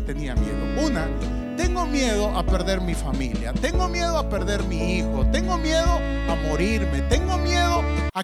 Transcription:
Already playing: F#1 A2 G#3 A3 C#4 E4 G#4
0.16 E4
0.36 G#1 G#2 D3 G#3 C#4 E4 G#4, kick, closed hi-hat
0.79 E4, closed hi-hat
1.00 G#1 D4 E4 G#4
1.21 B3, cross-stick, closed hi-hat
1.42 D4
1.63 F#1 B3, kick, closed hi-hat
1.85 E4
2.05 G#1 G#3, closed hi-hat
2.26 D4
2.47 D4 E4 F#4, kick, closed hi-hat
2.69 D4
2.90 B3, snare
3.12 D4, snare
3.32 G#1 B3, snare
3.53 E4, snare
3.73 A1 A2 E3 C#4 E4 A4 C#5 E5 E6, kick, crash
4.16 C#4, closed hi-hat
4.37 A1 C#4 E4 A4, closed hi-hat
4.58 A3 E4, cross-stick, closed hi-hat
4.80 C#4 E4 A4
5.00 C#4, closed hi-hat
5.22 kick
5.42 E3 C#4, closed hi-hat
5.85 A1 E4, kick, closed hi-hat
6.28 A3, cross-stick, closed hi-hat
6.70 C#2 C#4, closed hi-hat
7.11 D2 A2 D4 E4 F#4 D5 F#5, kick, closed hi-hat
7.34 closed hi-hat
7.54 D4, closed hi-hat
7.75 D2 D4 E4 A4, closed hi-hat
7.96 E4, cross-stick, closed hi-hat

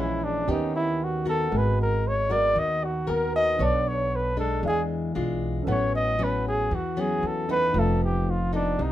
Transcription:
Already playing: A#1 A#2 E3 G#3 C#4 G#4 A#4 E5
0.00 E4
0.24 D4
0.45 D#2 D#3 B3 C#4 G4
0.50 D#4 B4 D#5
0.76 E4
1.04 F#4
1.25 B3 F#4 A4 A#4
1.49 G#1 G#3 F#4 A#4
1.55 B4 G#5
1.82 A#4
2.08 C#5
2.30 B3 F#4 A#4 D5
2.55 D#2 D#3 D#5
2.84 F#4
3.07 D#2 B3 F#4 A#4
3.33 F#4 A#4 B4 D#5 G#5
3.56 B1 B3 D4 B4 C#5
3.60 A4 C#5 D5 A5
3.88 C#5
4.16 B4
4.37 G#3 D4 A4
4.62 E2 E3 G#4 D5
4.66 G#4 F5
5.15 B1 G#3 D4 F4
5.62 C#4 A4 B4
5.67 A1 A2 F#3 B3 C#4 F#5
5.71 C#5
5.96 D#5
6.19 F#3 B3 C#4
6.24 B4
6.48 G#4
6.71 E2 E3 F#4
6.97 F#3 B3 C#4 G#4
7.23 E2
7.27 A4
7.47 B3 C#4 D#4 A4 B4 F#5
7.51 B4
7.73 F1 F3 D#4 A4 B4
7.78 A4 F5
8.04 G4
8.31 F4
8.53 B3 D4 D#4 A4
8.79 C2 C3
8.83 D#4

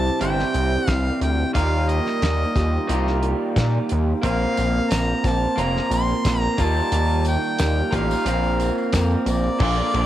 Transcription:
Already playing: C2 C3 E3 G3 C4 E4 G4 C5 A5
0.20 G1 C3 E3 G3 C4 E4 G4 C5 G5, closed hi-hat
0.39 snare
0.54 C2, closed hi-hat
0.87 C2 G3 C4 E4 F5, kick, snare, closed hi-hat
0.93 G4
1.21 D2 G5, closed hi-hat
1.54 D#2 D#3 G3 A#3 F4 A#4 F5, kick, closed hi-hat
1.58 G4
1.89 D#5, closed hi-hat
2.06 snare
2.22 D#2 D#3 A#3 F4 G4, snare, closed hi-hat
2.55 D#2 A#3 F4 G4, kick, snare, closed hi-hat
2.89 C2 D#3 G3 A#3 F4 G4 A#4, closed hi-hat
3.07 snare
3.23 closed hi-hat
3.56 A#2 D#3 A#3 F4 G4, kick, snare, closed hi-hat
3.89 D#2, closed hi-hat
4.22 A#1 A#2 F3 A#3 C4 F4 A#4 F5, kick, closed hi-hat
4.57 A#1, closed hi-hat, tambourine
4.89 A#1 F3 A#3 C4 A#4 A#5, snare, closed hi-hat, tambourine
5.09 tambourine
5.24 A#1 A#3 C4 A#4 A5, kick, snare, closed hi-hat
5.57 F1 A#2 F3 A#3 C4 F4 A#4 A#5, closed hi-hat, tambourine
5.77 snare
5.91 A#1 C6, closed hi-hat, tambourine
6.08 tambourine
6.24 A#1 F3 A#3 C4 A#4, kick, snare, closed hi-hat, tambourine
6.41 A#5, tambourine
6.58 D#2 D#3 G3 A#3 F4 G4 A#4, kick, closed hi-hat, tambourine
6.62 A5
6.77 tambourine
6.92 D#2 D#3 A#3 F4 G4, closed hi-hat, tambourine
7.09 tambourine
7.25 G5, closed hi-hat, tambourine
7.44 tambourine
7.58 D#2 D#3 A#3 F4 G4, snare, closed hi-hat, tambourine
7.91 A1 D#3 G3 A#3 F4 G4 A#4, kick, closed hi-hat, tambourine
7.95 F5
8.11 tambourine
8.25 A#1 A#2 F3 A#3 C4 F4 A#4, closed hi-hat
8.44 tambourine
8.60 closed hi-hat, tambourine
8.78 tambourine
8.93 F2 F3 A#3 C4 A#4, kick, snare, closed hi-hat, tambourine
9.11 tambourine
9.26 A#1 A#3 C4 A#4 D5, closed hi-hat, tambourine
9.43 tambourine
9.59 A#1 A#2 D3 F3 A#3 D4 F4 A#4, kick, crash
9.76 A#3 D4 F4
9.93 A#1 D3 A#3 D4 F4 A#4, ride

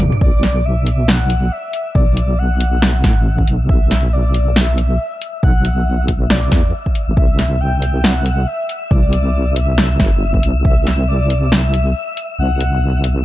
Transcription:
Already playing: D5
0.00 E2
0.12 mid tom
0.21 B1 D5 E5, kick
0.43 snare, closed hi-hat
0.65 E5
0.87 open hi-hat
1.08 F#5, snare
1.30 closed hi-hat
1.52 E5
1.73 closed hi-hat
1.95 B1 D5, kick
2.17 closed hi-hat
2.39 F#5
2.61 open hi-hat
2.82 snare
3.04 A1, kick, snare, closed hi-hat
3.38 kick
3.47 B1, closed hi-hat
3.69 B1 E5, kick
3.91 snare, closed hi-hat
4.13 D5
4.34 open hi-hat
4.56 E5, snare
4.78 closed hi-hat
5.22 closed hi-hat
5.43 B1 F#5, kick
5.65 closed hi-hat
6.08 kick, open hi-hat
6.30 D5, snare
6.43 closed hi-hat
6.52 E2, kick, snare, closed hi-hat
6.86 kick
6.95 closed hi-hat
7.08 A1
7.17 C2 E5, kick
7.39 snare, closed hi-hat
7.60 G5
7.82 open hi-hat
8.04 F#5, snare
8.26 closed hi-hat
8.47 E5
8.69 closed hi-hat
8.91 C2 D5, kick
9.13 closed hi-hat
9.56 E5, open hi-hat
9.78 snare
10.00 G1, kick, snare, closed hi-hat
10.34 kick
10.43 C2, closed hi-hat
10.65 C2 E5, kick
10.87 snare, closed hi-hat
11.08 D5
11.30 open hi-hat
11.52 E5, snare
11.74 closed hi-hat
12.17 closed hi-hat
12.39 C2 F#5
12.61 closed hi-hat
13.04 open hi-hat

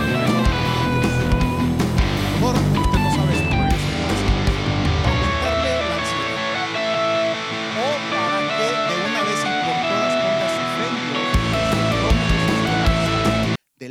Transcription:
0.00 C5
0.07 B2 D3 A3
0.15 E5
0.25 B2 D3 A3 D5, snare, open hi-hat
0.39 C5
0.44 E1 E2 B2 E3, kick
0.53 B4
0.63 E1 E2 B2 E3, open hi-hat
0.83 E1 E2 B2
1.02 E1 E2 B2, snare, open hi-hat
1.20 E1 E2 B2
1.32 kick
1.41 E1 E2 B2, kick, open hi-hat
1.60 E1 E2 B2
1.79 E1 E2 B2, snare, open hi-hat
1.98 G1 G2 D3 G3, kick
2.17 G1 G2 D3 G3, open hi-hat
2.37 G1 G2 D3
2.55 G1 G2 D3, snare, open hi-hat
2.75 G1 G2 D3 B5
2.84 kick
2.93 G1 G2 D3 A5, kick, open hi-hat
3.12 E2 G2 D3 B5
3.32 E2 G2 D3 A5, snare
3.51 G1 G2 D3 G5, floor tom
3.71 G1 G2 D3 G3, kick, crash
3.91 E2
4.07 G1 G2 D3 G3, snare, crash
4.28 G1 G2 D3 G3, kick
4.47 G1 G2 D3 G3, kick, snare
4.66 G1, high tom
4.85 G1 G2 D3 G3, mid tom
5.04 B1 G2 D3 G3, floor tom
5.08 C#5
5.23 A2 E3 A3
5.42 A2 E3 A3 E5
5.60 A2 E3 A3 E5
5.79 A2 E3 A3 D5
5.99 A2 E3 A3 C#5
6.17 A2 E3 A3
6.28 C#5
6.36 A2 E3 A3
6.55 A2 E3 A3 F#5
6.75 A2 E3 A3 E5
6.94 A2 E3 A3 E5
7.14 A2 E3 A3
7.32 A2 E3 A3
7.52 A2 E3 A3
7.70 A2 E3 A3
7.90 A2 E3 A3
8.11 A2 E3 A3 D5
8.28 D3 A3 D4
8.48 D3 A3 D4 E5
8.67 D3 A3 D4 E5
8.86 D3 A3 D4 D5
9.04 D3 A3 D4 C#5
9.17 D5
9.22 D3 A3 D4
9.42 D3 A3 D4
9.46 F#5
9.61 E2 B2 E3
9.80 E2 B2 E3 E5
10.01 E2 B2 E3
10.20 E2 B2 E3
10.38 E2 B2 E3
10.58 E2 B2 E3
10.75 E2 B2 E3
10.95 E2 B2 E3
11.13 E2 B2 E3 C#5
11.33 A1 A2 E3 A3, kick, crash
11.52 A1 A2 E3 A3 E5, crash
11.70 A1 A2 E3 A3 E5, snare, crash
11.89 A1 A2 E3 A3 D5, crash
12.09 A1 A2 E3 A3 C#5, kick, crash
12.29 A1 A2 E3 A3, kick, crash
12.38 C#5
12.48 A1 A2 E3 A3, snare, crash
12.66 A1 A2 E3 A3 F#5, crash
12.85 A1 A2 E3 A3 E5, kick, crash
13.06 A2 E3 A3 E5, crash
13.25 A1 A2 E3 A3, snare, crash
13.43 A1 A2 E3 A3, crash

